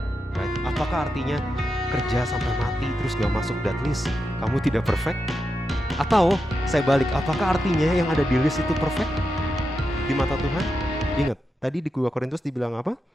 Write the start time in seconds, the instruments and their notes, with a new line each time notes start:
Already playing: picked electric bass B0, clean electric guitar B1, glockenspiel F6
0.34 picked electric bass B0, clean electric guitar F#3, cello F4, mid tom
0.56 floor tom
0.76 picked electric bass B0, clean electric guitar B2, cello D#4, glockenspiel D#6, kick, snare
1.17 picked electric bass B0, cello B3
1.38 floor tom
1.58 picked electric bass B0, clean electric guitar D#4, cello F#4, glockenspiel D#6, kick
2.00 picked electric bass B0, clean electric guitar A#3, floor tom
2.40 picked electric bass G#1, clean electric guitar F#3, glockenspiel D#6, kick, snare
2.61 floor tom, mid tom
2.82 clean electric guitar B2, cello F4
3.23 picked electric bass A#1, clean electric guitar F#2, glockenspiel F6, kick, floor tom
3.64 picked electric bass A#1, clean electric guitar A#3
3.85 floor tom
4.05 picked electric bass A#1, clean electric guitar F#3, glockenspiel G#6, kick, snare
4.47 picked electric bass A#1, clean electric guitar C#4, mid tom
4.67 floor tom
4.87 picked electric bass A#1, clean electric guitar F#4, glockenspiel F#6, kick, snare
5.28 picked electric bass A#1, clean electric guitar C#4, snare
5.69 picked electric bass C#1, clean electric guitar A#3, glockenspiel F6, kick, snare
5.90 snare
6.11 clean electric guitar F#3, snare
6.31 snare
6.51 picked electric bass B0, distorted electric guitar B1 F#2, clean electric guitar B1, cello F#4, glockenspiel F6, kick, floor tom
6.58 distorted electric guitar B1 F#2
6.65 distorted electric guitar B1 F#2
6.74 distorted electric guitar B1 F#2
6.81 distorted electric guitar B1 F#2
6.90 picked electric bass B0, distorted electric guitar B1 F#2, clean electric guitar F#3, floor tom
6.97 distorted electric guitar B1 F#2
7.04 distorted electric guitar B1 F#2
7.11 distorted electric guitar B1 F#2, floor tom
7.19 distorted electric guitar B1 F#2
7.27 distorted electric guitar B1 F#2
7.33 picked electric bass B0, distorted electric guitar B1 F#2, clean electric guitar B2, cello F4, glockenspiel D#6, snare, floor tom
7.42 distorted electric guitar B1 F#2
7.50 distorted electric guitar B1 F#2, floor tom
7.57 distorted electric guitar B1 F#2
7.65 distorted electric guitar B1 F#2
7.73 picked electric bass B0, distorted electric guitar B1 F#2, clean electric guitar F#3, floor tom, mid tom
7.81 distorted electric guitar B1 F#2
7.88 distorted electric guitar B1 F#2
7.96 distorted electric guitar B1 F#2
8.03 distorted electric guitar B1 F#2
8.11 picked electric bass B0, distorted electric guitar B1 F#2, glockenspiel D#6, kick, floor tom
8.15 distorted electric guitar B1, clean electric guitar A#3, cello D#4
8.20 distorted electric guitar F#2
8.26 distorted electric guitar B1 F#2
8.34 distorted electric guitar B1 F#2
8.41 distorted electric guitar B1 F#2
8.50 distorted electric guitar B1 F#2
8.56 picked electric bass B0, distorted electric guitar B1 F#2, clean electric guitar D#4
8.64 distorted electric guitar B1 F#2
8.72 distorted electric guitar B1 F#2
8.76 distorted electric guitar B1, floor tom
8.81 distorted electric guitar F#2
8.88 distorted electric guitar B1 F#2
8.95 picked electric bass B0, distorted electric guitar B1 F#2, clean electric guitar A#3, glockenspiel D#6, snare, mid tom
9.03 distorted electric guitar B1 F#2
9.10 distorted electric guitar B1 F#2
9.17 distorted electric guitar B1 F#2, floor tom, mid tom
9.24 distorted electric guitar B1 F#2
9.32 distorted electric guitar B1 F#2
9.37 picked electric bass D#1, distorted electric guitar B1, clean electric guitar F#3, mid tom
9.41 distorted electric guitar F#2
9.48 distorted electric guitar B1 F#2
9.55 distorted electric guitar B1 F#2, floor tom
9.63 distorted electric guitar B1 F#2
9.71 distorted electric guitar B1 F#2
9.78 picked electric bass C#1, distorted electric guitar C#2 G#2, clean electric guitar C#2, cello F4, glockenspiel F6, kick, floor tom
9.86 distorted electric guitar C#2 G#2
9.93 distorted electric guitar C#2 G#2
10.01 distorted electric guitar C#2 G#2
10.08 distorted electric guitar C#2 G#2
10.16 picked electric bass C#1, distorted electric guitar C#2 G#2, clean electric guitar F3, kick
10.20 floor tom
10.24 distorted electric guitar C#2 G#2
10.30 distorted electric guitar C#2 G#2
10.39 distorted electric guitar C#2 G#2, floor tom
10.46 distorted electric guitar C#2 G#2
10.54 distorted electric guitar C#2 G#2
10.60 picked electric bass C#1, distorted electric guitar C#2, clean electric guitar C#3, cello D#4, glockenspiel G#6, snare, floor tom
10.64 distorted electric guitar G#2
10.70 distorted electric guitar C#2 G#2
10.78 distorted electric guitar C#2 G#2, floor tom
10.84 distorted electric guitar C#2 G#2
10.93 distorted electric guitar C#2 G#2
11.00 picked electric bass C#1, distorted electric guitar C#2 G#2, clean electric guitar F3, floor tom, mid tom
11.07 distorted electric guitar C#2 G#2
11.15 distorted electric guitar C#2
11.19 distorted electric guitar C#2 G#2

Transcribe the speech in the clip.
Right? Apakah artinya kerja sampai mati terus nggak masuk that list, kamu tidak perfect? Atau saya balik, apakah artinya yang ada di list itu perfect di mata Tuhan? Ingat, tadi di 2 Korintus dibilang apa?